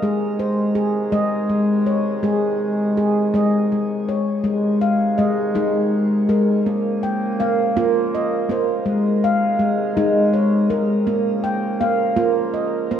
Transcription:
0.00 4.27 C3 medium
0.00 4.27 D#3 medium
0.00 4.27 G#3 medium
0.00 0.32 G#3 medium
0.00 0.74 G#4 medium
0.00 0.40 D#5 medium
0.39 1.50 C5 medium
0.75 1.49 G#4 medium
1.12 1.48 G#3 medium
1.12 2.23 D#5 medium
1.50 2.22 G#3 medium
1.86 2.97 C#5 medium
2.23 2.53 G#3 medium
2.23 2.96 G#4 medium
2.97 3.71 G#4 medium
3.34 3.71 G#3 medium
3.34 4.45 D#5 medium
3.72 4.43 G#3 medium
4.09 4.82 C#5 medium
4.44 6.64 C3 medium
4.44 6.63 D#3 medium
4.44 5.03 G#3 medium
4.44 6.63 G#3 medium
4.81 5.92 F5 medium
5.18 5.48 G#3 medium
5.18 6.28 D#5 medium
5.55 6.14 G#3 medium
5.55 6.28 D#4 medium
6.29 6.58 G#3 medium
6.29 7.02 A#4 medium
6.65 8.83 C#3 medium
6.65 8.84 F3 medium
6.65 8.83 A#3 medium
6.65 7.39 A#3 medium
7.03 8.13 G5 medium
7.40 7.69 A#3 medium
7.40 8.49 F5 medium
7.77 8.35 A#3 loud
7.77 8.49 F4 medium
8.15 9.23 D#5 medium
8.49 8.79 A#3 medium
8.49 9.23 C5 medium
8.86 11.04 C3 medium
8.86 11.04 D#3 medium
8.86 9.45 G#3 medium
8.86 11.04 G#3 medium
9.24 10.33 F5 medium
9.59 9.89 G#3 medium
9.97 10.56 G#3 loud
9.97 10.70 D#4 medium
10.34 11.43 C#5 medium
10.70 10.99 G#3 medium
10.70 11.43 A#4 medium
11.07 12.99 C#3 medium
11.07 12.99 F3 medium
11.07 11.66 A#3 medium
11.07 12.99 A#3 medium
11.44 12.53 G5 medium
11.81 12.10 A#3 medium
11.81 12.90 F5 medium
12.16 12.75 A#3 medium
12.16 12.90 F4 medium
12.54 12.99 D#5 medium
12.91 12.99 A#3 medium
12.91 12.99 C5 medium

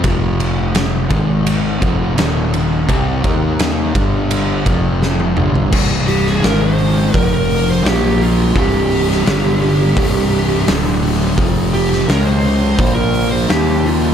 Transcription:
0.03 1.07 F1 medium
0.03 1.09 F2 medium
0.03 1.09 C3 loud
0.03 1.09 F3 loud
0.03 kick loud
0.03 ride medium
0.40 ride medium
0.75 snare loud
0.75 ride medium
1.09 1.78 G#1 medium
1.09 1.80 G#2 medium
1.09 1.80 D#3 medium
1.09 1.81 G#3 medium
1.09 kick loud
1.09 ride medium
1.47 ride medium
1.81 2.15 F1 medium
1.81 2.16 F2 medium
1.81 2.17 C3 medium
1.81 2.17 F3 loud
1.81 kick loud
1.81 ride medium
2.16 2.84 D#1 loud
2.16 2.87 D#2 loud
2.16 2.87 A#2 medium
2.16 2.87 D#3 loud
2.16 snare loud
2.16 ride medium
2.54 ride medium
2.87 3.22 C2 loud
2.87 3.22 C3 loud
2.87 3.23 G3 medium
2.87 3.23 C4 loud
2.87 kick loud
2.87 ride medium
3.24 3.91 D#2 medium
3.24 3.93 D#3 medium
3.24 3.94 A#3 medium
3.24 3.94 D#4 medium
3.24 kick loud
3.24 ride medium
3.59 snare loud
3.59 ride medium
3.93 4.62 G1 loud
3.93 4.64 G2 medium
3.93 4.64 D3 medium
3.93 4.64 G3 medium
3.93 kick loud
3.93 ride medium
4.31 ride loud
4.66 5.33 F1 loud
4.66 5.35 F2 loud
4.66 5.35 C3 medium
4.66 5.36 F3 medium
4.66 kick loud
4.66 ride medium
5.02 snare medium
5.20 high tom medium
5.35 5.70 G1 medium
5.35 5.70 G2 medium
5.35 5.71 D3 medium
5.35 5.71 G3 medium
5.35 mid tom medium
5.55 floor tom medium
5.72 6.40 C1 loud
5.72 6.40 C2 loud
5.72 6.41 G2 loud
5.72 6.42 C3 loud
5.72 kick loud
5.72 crash loud
6.07 6.27 G4 medium
6.07 open hi-hat medium
6.26 6.43 G#4 medium
6.26 snare soft
6.40 7.10 G#1 loud
6.40 7.11 G#2 loud
6.40 7.12 D#3 loud
6.40 7.12 G#3 loud
6.40 6.61 A#4 medium
6.40 snare loud
6.40 open hi-hat medium
6.62 7.16 C5 medium
6.78 open hi-hat medium
7.12 7.81 F1 loud
7.12 7.82 F2 loud
7.12 7.83 C3 loud
7.12 7.82 F3 loud
7.12 kick loud
7.12 open hi-hat medium
7.16 7.30 A#4 medium
7.33 7.67 A#4 medium
7.51 open hi-hat medium
7.70 7.86 C5 medium
7.83 8.51 A#1 loud
7.83 8.53 A#2 medium
7.83 8.54 F3 loud
7.83 8.54 A#3 loud
7.83 snare loud
7.83 open hi-hat medium
7.87 8.20 G4 medium
8.21 8.56 F4 medium
8.21 open hi-hat medium
8.54 9.22 C1 loud
8.54 9.24 C2 loud
8.54 9.23 G2 loud
8.54 9.25 C3 loud
8.54 kick loud
8.54 open hi-hat medium
8.58 10.64 G4 loud
8.91 open hi-hat medium
9.11 snare soft
9.24 9.93 G1 loud
9.24 9.95 G2 medium
9.24 9.95 D3 medium
9.24 9.95 G3 loud
9.24 snare loud
9.24 open hi-hat medium
9.61 open hi-hat medium
9.96 10.63 C1 loud
9.96 10.65 C2 loud
9.96 10.65 G2 loud
9.96 10.66 C3 loud
9.96 kick loud
9.96 open hi-hat loud
10.32 open hi-hat medium
10.67 11.34 D1 loud
10.67 11.36 D2 medium
10.67 11.37 A2 loud
10.67 11.37 D3 loud
10.67 snare loud
10.67 open hi-hat loud
11.02 open hi-hat medium
11.36 12.04 F1 medium
11.36 12.06 F2 loud
11.36 12.06 C3 loud
11.36 12.07 F3 loud
11.36 kick loud
11.36 open hi-hat loud
11.73 11.88 G4 medium
11.73 open hi-hat medium
11.90 12.06 G4 loud
11.90 snare soft
12.06 12.75 C#2 loud
12.06 12.77 C#3 loud
12.06 12.77 G#3 loud
12.06 12.78 C#4 loud
12.06 12.25 A#4 medium
12.06 snare loud
12.06 open hi-hat loud
12.25 12.93 C5 loud
12.44 open hi-hat medium
12.78 13.45 A#1 loud
12.78 13.47 A#2 loud
12.78 13.48 F3 loud
12.78 13.48 A#3 loud
12.78 kick loud
12.78 open hi-hat medium
12.94 13.29 A#4 medium
13.14 open hi-hat medium
13.30 13.48 C5 medium
13.48 14.13 D#2 loud
13.48 14.13 D#3 medium
13.48 14.13 A#3 loud
13.48 14.13 D#4 loud
13.48 13.83 G4 medium
13.48 snare loud
13.48 open hi-hat loud
13.85 14.13 F4 loud
13.85 open hi-hat medium

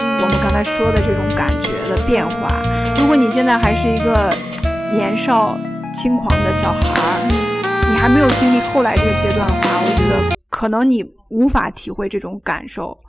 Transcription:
0.00 0.93 C#3 medium
0.00 0.93 G#3 soft
0.00 0.94 A#3 soft
0.00 0.61 C#4 medium
0.00 0.95 F4 medium
0.00 0.94 C5 medium
0.18 cross-stick soft
0.30 0.58 C#2 medium
0.30 cross-stick loud
0.30 closed hi-hat medium
0.49 kick medium
0.64 1.00 D#4 medium
0.64 closed hi-hat soft
0.84 0.95 F#1 medium
0.95 1.39 G1 medium
0.95 3.59 A#2 medium
0.95 3.59 F3 soft
0.95 3.60 G3 soft
0.95 1.68 D4 medium
0.95 3.60 A4 soft
0.95 kick loud
0.95 closed hi-hat medium
1.00 3.61 D4 medium
1.30 closed hi-hat medium
1.48 kick medium
1.48 cross-stick soft
1.64 2.02 A3 medium
1.64 cross-stick loud
1.64 closed hi-hat medium
1.84 cross-stick soft
1.97 3.34 A#3 medium
1.97 kick medium
1.97 cross-stick soft
1.97 closed hi-hat medium
2.30 closed hi-hat medium
2.49 kick medium
2.64 3.06 A#1 medium
2.64 closed hi-hat medium
2.84 cross-stick soft
2.95 cross-stick medium
2.95 closed hi-hat medium
3.31 3.65 F4 medium
3.31 open hi-hat soft
3.61 4.06 D#2 medium
3.61 4.93 C#3 medium
3.61 4.94 F3 soft
3.61 4.94 F#3 soft
3.61 4.95 A#3 soft
3.61 kick loud
3.61 closed hi-hat medium
3.66 3.96 F4 medium
3.66 4.95 D#5 medium
3.96 4.36 D#4 medium
3.96 closed hi-hat medium
4.15 kick medium
4.15 cross-stick soft
4.31 cross-stick loud
4.31 closed hi-hat medium
4.51 cross-stick soft
4.64 5.94 E4 medium
4.64 kick medium
4.64 closed hi-hat medium
4.95 6.27 C3 medium
4.95 6.27 E3 soft
4.95 6.28 G3 soft
4.95 6.28 A#3 soft
5.00 6.29 C#4 medium
5.65 5.82 E5 medium
5.83 5.96 G#5 medium
5.98 6.28 A#5 medium
6.28 6.72 F1 medium
6.28 8.92 A#2 medium
6.28 8.93 F3 medium
6.28 8.94 G#3 medium
6.28 8.93 A#3 medium
6.28 6.85 D#4 medium
6.28 10.35 A#4 medium
6.28 10.35 G5 medium
6.28 10.35 A#5 medium
6.28 10.35 D#6 medium
6.28 kick loud
6.28 closed hi-hat medium
6.33 6.39 D4 medium
6.40 8.98 D#4 medium
6.63 closed hi-hat medium
6.82 7.32 F4 medium
6.82 kick medium
6.82 snare soft
6.97 snare loud
6.97 clap loud
6.97 closed hi-hat medium
7.30 7.63 G#4 loud
7.30 kick medium
7.30 snare soft
7.30 closed hi-hat medium
7.63 8.32 G4 loud
7.63 closed hi-hat medium
7.83 kick loud
7.98 8.39 G#1 medium
7.98 closed hi-hat medium
8.29 8.83 F4 loud
8.29 snare loud
8.29 clap loud
8.29 closed hi-hat medium
8.64 closed hi-hat medium
8.95 9.39 F1 loud
8.95 10.35 A#2 medium
8.95 10.35 F3 medium
8.95 10.35 G#3 medium
8.95 10.35 A#3 medium
8.95 9.45 D#4 loud
8.95 kick loud
8.95 closed hi-hat medium
9.00 10.35 D#4 medium
9.30 closed hi-hat medium
9.43 9.52 G4 medium
9.49 10.00 F4 loud
9.49 kick medium
9.64 snare loud
9.64 clap medium
9.64 closed hi-hat medium
9.84 snare soft
9.97 10.13 A#1 medium
9.97 10.30 G#4 loud
9.97 kick medium
9.97 closed hi-hat medium
10.18 10.35 F2 loud
10.30 10.35 F4 loud
10.30 closed hi-hat medium

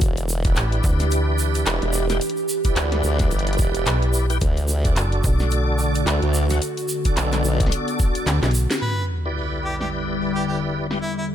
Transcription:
0.01 0.55 E1 medium
0.01 4.38 E3 medium
0.01 2.20 D4 medium
0.01 4.38 G4 medium
0.01 kick loud
0.01 closed hi-hat medium
0.01 shaker medium
0.17 closed hi-hat soft
0.17 shaker soft
0.29 shaker medium
0.44 2.06 E4 medium
0.44 2.06 G4 medium
0.44 2.06 B4 medium
0.44 2.06 D5 medium
0.44 kick loud
0.44 closed hi-hat soft
0.44 shaker soft
0.56 0.82 A1 medium
0.56 clap loud
0.56 closed hi-hat medium
0.56 shaker soft
0.72 closed hi-hat soft
0.84 1.65 D2 medium
0.84 kick loud
0.84 shaker medium
1.00 snare soft
1.00 closed hi-hat soft
1.00 shaker soft
1.11 closed hi-hat medium
1.11 shaker medium
1.38 shaker medium
1.55 closed hi-hat soft
1.55 shaker soft
1.66 1.80 E1 loud
1.66 clap loud
1.66 closed hi-hat medium
1.66 shaker soft
1.82 2.20 E1 loud
1.82 closed hi-hat soft
1.93 shaker medium
2.09 2.18 E4 medium
2.09 2.18 G4 medium
2.09 2.18 B4 medium
2.09 2.18 G5 medium
2.09 snare soft
2.09 closed hi-hat soft
2.09 shaker soft
2.21 4.40 E4 medium
2.21 closed hi-hat medium
2.21 shaker soft
2.29 closed hi-hat soft
2.37 shaker soft
2.49 shaker medium
2.64 4.26 E4 medium
2.64 4.26 G4 medium
2.64 4.26 B4 medium
2.64 4.26 D5 medium
2.64 kick medium
2.64 closed hi-hat soft
2.64 shaker soft
2.76 3.02 D2 loud
2.76 clap loud
2.76 closed hi-hat medium
2.76 shaker soft
2.92 snare soft
2.92 closed hi-hat soft
3.04 3.30 D2 loud
3.04 shaker medium
3.19 kick medium
3.19 snare soft
3.19 closed hi-hat soft
3.19 shaker soft
3.31 3.57 G1 medium
3.31 closed hi-hat soft
3.31 shaker medium
3.39 closed hi-hat soft
3.47 closed hi-hat soft
3.53 closed hi-hat soft
3.58 3.85 E1 medium
3.58 kick loud
3.58 shaker medium
3.75 closed hi-hat medium
3.75 shaker soft
3.86 4.40 B1 medium
3.86 clap loud
3.86 closed hi-hat medium
3.86 shaker soft
4.02 closed hi-hat soft
4.13 shaker medium
4.30 4.38 E4 medium
4.30 4.38 G4 medium
4.30 4.38 B4 medium
4.30 4.38 G5 medium
4.30 closed hi-hat medium
4.30 shaker soft
4.41 4.95 D2 loud
4.41 8.78 D3 medium
4.41 6.60 A3 medium
4.41 8.78 F#4 medium
4.41 kick loud
4.41 closed hi-hat medium
4.41 shaker soft
4.57 closed hi-hat soft
4.57 shaker soft
4.68 shaker medium
4.85 6.46 D4 medium
4.85 6.46 F#4 medium
4.85 6.46 A4 medium
4.85 6.46 D5 medium
4.85 kick loud
4.85 closed hi-hat soft
4.85 shaker soft
4.96 5.22 F#1 loud
4.96 clap loud
4.96 closed hi-hat medium
4.96 shaker medium
5.12 closed hi-hat soft
5.24 6.05 B1 medium
5.24 kick loud
5.24 shaker medium
5.39 snare soft
5.39 shaker soft
5.51 closed hi-hat medium
5.51 shaker soft
5.79 shaker medium
5.95 closed hi-hat medium
5.95 shaker soft
6.06 6.20 D2 loud
6.06 clap loud
6.06 closed hi-hat medium
6.06 shaker soft
6.22 6.60 D2 loud
6.22 closed hi-hat soft
6.34 shaker medium
6.49 6.58 D4 medium
6.49 6.58 F#4 medium
6.49 6.58 A4 medium
6.49 6.58 F#5 medium
6.49 snare medium
6.49 closed hi-hat medium
6.49 shaker soft
6.62 8.80 B3 medium
6.62 closed hi-hat medium
6.62 shaker medium
6.77 closed hi-hat soft
6.77 shaker soft
6.88 shaker medium
7.05 8.40 D4 medium
7.05 8.40 F#4 medium
7.05 8.40 A4 medium
7.05 8.40 D5 medium
7.05 kick medium
7.05 closed hi-hat medium
7.05 shaker soft
7.17 7.43 B1 loud
7.17 clap loud
7.17 closed hi-hat medium
7.17 shaker soft
7.32 clap soft
7.32 snare soft
7.32 closed hi-hat soft
7.32 shaker soft
7.44 7.70 B1 loud
7.44 shaker medium
7.60 kick loud
7.60 closed hi-hat medium
7.60 shaker soft
7.66 snare soft
7.72 closed hi-hat medium
7.72 shaker medium
7.88 closed hi-hat soft
7.88 shaker soft
7.99 kick loud
7.99 shaker medium
8.15 closed hi-hat medium
8.15 shaker soft
8.27 8.40 D2 loud
8.27 snare medium
8.27 clap loud
8.27 closed hi-hat medium
8.27 shaker medium
8.43 8.68 B1 loud
8.43 8.51 D4 medium
8.43 8.51 F#4 medium
8.43 8.51 A4 medium
8.43 8.51 D5 medium
8.43 snare medium
8.43 closed hi-hat soft
8.43 shaker soft
8.46 closed hi-hat soft
8.51 closed hi-hat soft
8.51 shaker medium
8.71 snare medium
8.71 closed hi-hat medium
8.71 shaker soft
8.82 11.34 E2 medium
8.82 11.34 D3 medium
8.82 11.34 G3 medium
8.82 9.05 B4 medium
8.82 sub drop medium
9.25 10.87 E4 medium
9.25 10.87 G4 medium
9.25 10.87 B4 medium
9.25 10.87 D5 medium
9.65 9.75 G4 medium
9.81 9.88 G4 medium
9.81 snare soft
10.35 10.43 G4 medium
10.48 10.58 G4 medium
10.90 10.98 E4 medium
10.90 10.99 G4 medium
10.90 10.98 B4 medium
10.90 10.98 G5 medium
10.90 snare soft
11.02 11.12 E4 medium
11.18 11.26 E4 medium

